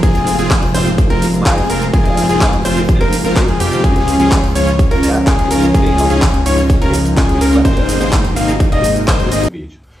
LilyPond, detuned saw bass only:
\new Staff \with { instrumentName = "Detuned saw bass" } { \clef bass \time 4/4 \key f \minor \tempo 4 = 126 f,,8. f,,8. f,,8. f,,8. f,,8 f,,8 | f,,8. f,,8. f,,8. f,,8 f,,8 f,,16 f,8 | des,8. des,8. des,8. des,8. des,8 des,8 | des,8. des,8. des,8. des,8. des,8 des,8 |
aes,,8. aes,,8. aes,,8. aes,,8. aes,,8 aes,,8 | }